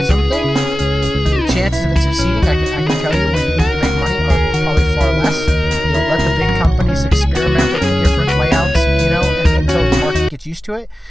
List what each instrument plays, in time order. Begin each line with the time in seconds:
Already playing: tonewheel organ C#3 C#4 E4 B4, clean electric guitar F#4, lead electric guitar B4
0.09 fingered electric bass C#2, lead electric guitar G#4, kick, closed hi-hat
0.32 clean electric guitar E4, closed hi-hat
0.44 fingered electric bass C#3
0.55 clean electric guitar C#4, snare, closed hi-hat
0.79 fingered electric bass C#2, clean electric guitar C#4, closed hi-hat
1.02 closed hi-hat
1.15 fingered electric bass C#2
1.25 clean electric guitar D#4, kick, closed hi-hat
1.49 fingered electric bass B1, snare, closed hi-hat
1.73 clean electric guitar E4, closed hi-hat
1.84 fingered electric bass C#2
1.96 lead electric guitar E4, kick, closed hi-hat
2.19 fingered electric bass A#1, clean electric guitar C#4, closed hi-hat
2.41 fingered electric bass D#2, tonewheel organ C#3 D#4 F#4, clean electric guitar D#4, lead electric guitar F#4, kick, closed hi-hat
2.45 tonewheel organ C#5
2.66 closed hi-hat
2.78 fingered electric bass D#3
2.88 clean electric guitar D#4, lead electric guitar G#4, snare, closed hi-hat
3.11 fingered electric bass D#2, clean electric guitar C#4, lead electric guitar A#4, closed hi-hat
3.35 clean electric guitar D#4, lead electric guitar B4, closed hi-hat
3.48 fingered electric bass D#2
3.59 clean electric guitar F#4, lead electric guitar A#4, kick, snare, closed hi-hat
3.83 fingered electric bass C#2, clean electric guitar F#4, snare, closed hi-hat
4.06 closed hi-hat
4.19 fingered electric bass D#2
4.30 clean electric guitar G#4, kick, closed hi-hat
4.53 fingered electric bass D#3, clean electric guitar F#4, closed hi-hat
4.77 fingered electric bass D#2, kick, closed hi-hat
5.01 clean electric guitar E4, kick, closed hi-hat
5.13 fingered electric bass D#3
5.24 clean electric guitar D#4, snare, closed hi-hat
5.48 fingered electric bass D#2, clean electric guitar D#4, kick, closed hi-hat
5.71 snare, closed hi-hat
5.84 fingered electric bass D#2
5.94 clean electric guitar E4, closed hi-hat
6.18 fingered electric bass C#2, snare
6.41 fingered electric bass G#1, clean electric guitar F#4
6.49 high tom
6.64 fingered electric bass A#1, kick, mid tom
6.80 mid tom
6.88 fingered electric bass C#2, clean electric guitar C#4
7.09 fingered electric bass C#2, tonewheel organ C#3 B3 E4, kick, closed hi-hat
7.13 lead electric guitar G#4, tonewheel organ C#5
7.35 clean electric guitar B3, lead electric guitar F#4, closed hi-hat
7.46 fingered electric bass C#2
7.57 clean electric guitar B3, snare, closed hi-hat
7.74 lead electric guitar A#4
7.81 fingered electric bass F#2, clean electric guitar C#4, lead electric guitar G#4, snare, closed hi-hat
8.05 kick, closed hi-hat
8.17 fingered electric bass C#2
8.27 clean electric guitar F#4, lead electric guitar B4, closed hi-hat
8.52 fingered electric bass C#2, lead electric guitar C#5, snare, closed hi-hat
8.75 clean electric guitar E4, lead electric guitar B4, kick, closed hi-hat
8.87 fingered electric bass C#2
8.99 closed hi-hat
9.21 fingered electric bass C#2, clean electric guitar D#4, closed hi-hat
9.43 fingered electric bass D#2, tonewheel organ D#3 D#4 F#4 C#5, lead electric guitar A#4, kick, closed hi-hat
9.68 clean electric guitar C#4, lead electric guitar F#4, closed hi-hat
9.80 fingered electric bass A#1
9.92 snare, closed hi-hat
10.15 fingered electric bass D#2, clean electric guitar D#4, closed hi-hat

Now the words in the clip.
something. the chances of it succeeding, I can I can tell you, when you need to make money, are probably far less. You know, let the big companies experiment with the different layouts, you know, and until the market gets used to it.